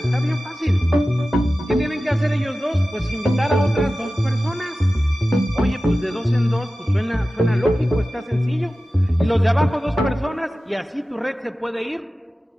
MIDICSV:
0, 0, Header, 1, 4, 480
1, 0, Start_track
1, 0, Tempo, 517241
1, 1579, Time_signature, 4, 2, 24, 8
1, 10965, End_track
2, 0, Start_track
2, 0, Title_t, "String machine"
2, 0, Program_c, 0, 50
2, 0, Note_on_c, 0, 86, 88
2, 1570, Note_off_c, 0, 86, 0
2, 1581, Note_on_c, 0, 86, 90
2, 9271, Note_off_c, 0, 86, 0
2, 10965, End_track
3, 0, Start_track
3, 0, Title_t, "Synth stab"
3, 0, Program_c, 1, 62
3, 0, Note_on_c, 1, 54, 80
3, 0, Note_on_c, 1, 59, 73
3, 0, Note_on_c, 1, 62, 70
3, 0, Note_on_c, 1, 69, 86
3, 837, Note_off_c, 1, 54, 0
3, 838, Note_off_c, 1, 59, 0
3, 839, Note_off_c, 1, 62, 0
3, 840, Note_off_c, 1, 69, 0
3, 858, Note_on_c, 1, 54, 83
3, 858, Note_on_c, 1, 59, 77
3, 859, Note_on_c, 1, 62, 76
3, 860, Note_on_c, 1, 74, 93
3, 1203, Note_off_c, 1, 54, 0
3, 1203, Note_off_c, 1, 59, 0
3, 1204, Note_off_c, 1, 62, 0
3, 1204, Note_off_c, 1, 74, 0
3, 1235, Note_on_c, 1, 54, 85
3, 1236, Note_on_c, 1, 59, 78
3, 1236, Note_on_c, 1, 62, 77
3, 1237, Note_on_c, 1, 71, 93
3, 1554, Note_off_c, 1, 54, 0
3, 1554, Note_off_c, 1, 59, 0
3, 1554, Note_off_c, 1, 62, 0
3, 1555, Note_off_c, 1, 71, 0
3, 1577, Note_on_c, 1, 55, 76
3, 1579, Note_on_c, 1, 59, 73
3, 1580, Note_on_c, 1, 60, 73
3, 1582, Note_on_c, 1, 69, 87
3, 2994, Note_off_c, 1, 55, 0
3, 2994, Note_off_c, 1, 59, 0
3, 2995, Note_off_c, 1, 60, 0
3, 2996, Note_off_c, 1, 69, 0
3, 3018, Note_on_c, 1, 55, 77
3, 3019, Note_on_c, 1, 59, 71
3, 3019, Note_on_c, 1, 60, 69
3, 3020, Note_on_c, 1, 71, 84
3, 3234, Note_off_c, 1, 55, 0
3, 3235, Note_off_c, 1, 59, 0
3, 3235, Note_off_c, 1, 60, 0
3, 3235, Note_off_c, 1, 71, 0
3, 3258, Note_on_c, 1, 55, 93
3, 3259, Note_on_c, 1, 59, 85
3, 3260, Note_on_c, 1, 60, 84
3, 3260, Note_on_c, 1, 69, 103
3, 3366, Note_off_c, 1, 55, 0
3, 3367, Note_off_c, 1, 59, 0
3, 3367, Note_off_c, 1, 60, 0
3, 3368, Note_off_c, 1, 69, 0
3, 3497, Note_on_c, 1, 55, 77
3, 3498, Note_on_c, 1, 59, 71
3, 3500, Note_on_c, 1, 60, 72
3, 3502, Note_on_c, 1, 69, 88
3, 4913, Note_off_c, 1, 55, 0
3, 4914, Note_off_c, 1, 59, 0
3, 4915, Note_off_c, 1, 60, 0
3, 4916, Note_off_c, 1, 69, 0
3, 4938, Note_on_c, 1, 55, 78
3, 4939, Note_on_c, 1, 59, 70
3, 4939, Note_on_c, 1, 60, 72
3, 4940, Note_on_c, 1, 71, 85
3, 5154, Note_off_c, 1, 55, 0
3, 5154, Note_off_c, 1, 59, 0
3, 5155, Note_off_c, 1, 60, 0
3, 5155, Note_off_c, 1, 71, 0
3, 5178, Note_on_c, 1, 55, 93
3, 5179, Note_on_c, 1, 59, 85
3, 5179, Note_on_c, 1, 60, 85
3, 5180, Note_on_c, 1, 69, 105
3, 5286, Note_off_c, 1, 55, 0
3, 5287, Note_off_c, 1, 59, 0
3, 5287, Note_off_c, 1, 60, 0
3, 5287, Note_off_c, 1, 69, 0
3, 5416, Note_on_c, 1, 53, 80
3, 5418, Note_on_c, 1, 58, 72
3, 5420, Note_on_c, 1, 62, 72
3, 5421, Note_on_c, 1, 69, 86
3, 6833, Note_off_c, 1, 53, 0
3, 6834, Note_off_c, 1, 58, 0
3, 6835, Note_off_c, 1, 62, 0
3, 6836, Note_off_c, 1, 69, 0
3, 6859, Note_on_c, 1, 53, 77
3, 6860, Note_on_c, 1, 58, 73
3, 6861, Note_on_c, 1, 62, 69
3, 6861, Note_on_c, 1, 70, 83
3, 7075, Note_off_c, 1, 53, 0
3, 7075, Note_off_c, 1, 58, 0
3, 7075, Note_off_c, 1, 62, 0
3, 7076, Note_off_c, 1, 70, 0
3, 7098, Note_on_c, 1, 54, 92
3, 7099, Note_on_c, 1, 59, 86
3, 7100, Note_on_c, 1, 62, 86
3, 7101, Note_on_c, 1, 69, 104
3, 7207, Note_off_c, 1, 54, 0
3, 7207, Note_off_c, 1, 59, 0
3, 7207, Note_off_c, 1, 62, 0
3, 7208, Note_off_c, 1, 69, 0
3, 7337, Note_on_c, 1, 54, 80
3, 7339, Note_on_c, 1, 59, 72
3, 7340, Note_on_c, 1, 62, 74
3, 7342, Note_on_c, 1, 69, 87
3, 8518, Note_off_c, 1, 54, 0
3, 8518, Note_off_c, 1, 59, 0
3, 8519, Note_off_c, 1, 62, 0
3, 8520, Note_off_c, 1, 69, 0
3, 8538, Note_on_c, 1, 54, 86
3, 8538, Note_on_c, 1, 59, 79
3, 8539, Note_on_c, 1, 62, 80
3, 8540, Note_on_c, 1, 74, 94
3, 8883, Note_off_c, 1, 54, 0
3, 8883, Note_off_c, 1, 59, 0
3, 8884, Note_off_c, 1, 62, 0
3, 8884, Note_off_c, 1, 74, 0
3, 8915, Note_on_c, 1, 54, 87
3, 8916, Note_on_c, 1, 59, 80
3, 8917, Note_on_c, 1, 62, 80
3, 8918, Note_on_c, 1, 71, 95
3, 9234, Note_off_c, 1, 54, 0
3, 9235, Note_off_c, 1, 59, 0
3, 9235, Note_off_c, 1, 62, 0
3, 9235, Note_off_c, 1, 71, 0
3, 9256, Note_on_c, 1, 55, 87
3, 9258, Note_on_c, 1, 59, 79
3, 9260, Note_on_c, 1, 60, 77
3, 9262, Note_on_c, 1, 69, 94
3, 9442, Note_off_c, 1, 55, 0
3, 9444, Note_off_c, 1, 59, 0
3, 9445, Note_off_c, 1, 60, 0
3, 9446, Note_off_c, 1, 69, 0
3, 10965, End_track
4, 0, Start_track
4, 0, Title_t, "FM bass"
4, 0, Program_c, 2, 39
4, 36, Note_on_c, 2, 47, 91
4, 332, Note_off_c, 2, 47, 0
4, 618, Note_on_c, 2, 42, 100
4, 717, Note_off_c, 2, 42, 0
4, 755, Note_on_c, 2, 40, 95
4, 918, Note_off_c, 2, 40, 0
4, 996, Note_on_c, 2, 47, 81
4, 1158, Note_off_c, 2, 47, 0
4, 1235, Note_on_c, 2, 35, 88
4, 1309, Note_off_c, 2, 35, 0
4, 1338, Note_on_c, 2, 38, 84
4, 1437, Note_off_c, 2, 38, 0
4, 1578, Note_on_c, 2, 33, 98
4, 1677, Note_off_c, 2, 33, 0
4, 1956, Note_on_c, 2, 45, 90
4, 2252, Note_off_c, 2, 45, 0
4, 2539, Note_on_c, 2, 42, 79
4, 2637, Note_off_c, 2, 42, 0
4, 2778, Note_on_c, 2, 33, 99
4, 2877, Note_off_c, 2, 33, 0
4, 3018, Note_on_c, 2, 45, 97
4, 3200, Note_off_c, 2, 45, 0
4, 3258, Note_on_c, 2, 43, 87
4, 3357, Note_off_c, 2, 43, 0
4, 3395, Note_on_c, 2, 45, 97
4, 3469, Note_off_c, 2, 45, 0
4, 3498, Note_on_c, 2, 33, 99
4, 3597, Note_off_c, 2, 33, 0
4, 3875, Note_on_c, 2, 45, 91
4, 4172, Note_off_c, 2, 45, 0
4, 4458, Note_on_c, 2, 42, 99
4, 4557, Note_off_c, 2, 42, 0
4, 4595, Note_on_c, 2, 38, 92
4, 4758, Note_off_c, 2, 38, 0
4, 4836, Note_on_c, 2, 45, 81
4, 4998, Note_off_c, 2, 45, 0
4, 5076, Note_on_c, 2, 33, 90
4, 5150, Note_off_c, 2, 33, 0
4, 5178, Note_on_c, 2, 36, 83
4, 5277, Note_off_c, 2, 36, 0
4, 5419, Note_on_c, 2, 34, 102
4, 5517, Note_off_c, 2, 34, 0
4, 5796, Note_on_c, 2, 46, 89
4, 6092, Note_off_c, 2, 46, 0
4, 6378, Note_on_c, 2, 43, 78
4, 6477, Note_off_c, 2, 43, 0
4, 6618, Note_on_c, 2, 34, 102
4, 6717, Note_off_c, 2, 34, 0
4, 6859, Note_on_c, 2, 46, 97
4, 7041, Note_off_c, 2, 46, 0
4, 7099, Note_on_c, 2, 35, 83
4, 7197, Note_off_c, 2, 35, 0
4, 7237, Note_on_c, 2, 47, 95
4, 7310, Note_off_c, 2, 47, 0
4, 7339, Note_on_c, 2, 35, 96
4, 7437, Note_off_c, 2, 35, 0
4, 7716, Note_on_c, 2, 47, 88
4, 8012, Note_off_c, 2, 47, 0
4, 8299, Note_on_c, 2, 42, 99
4, 8397, Note_off_c, 2, 42, 0
4, 8436, Note_on_c, 2, 40, 92
4, 8598, Note_off_c, 2, 40, 0
4, 8676, Note_on_c, 2, 42, 95
4, 8972, Note_off_c, 2, 42, 0
4, 9156, Note_on_c, 2, 33, 94
4, 9230, Note_off_c, 2, 33, 0
4, 9259, Note_on_c, 2, 33, 97
4, 9482, Note_off_c, 2, 33, 0
4, 10965, End_track
0, 0, End_of_file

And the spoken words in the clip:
Está bien fácil. ¿Y qué tienen que hacer ellos dos? Pues invitar a otras dos personas. Oye, pues de dos en dos, pues suena, suena lógico, está sencillo. Y los de abajo dos personas y así tu red se puede ir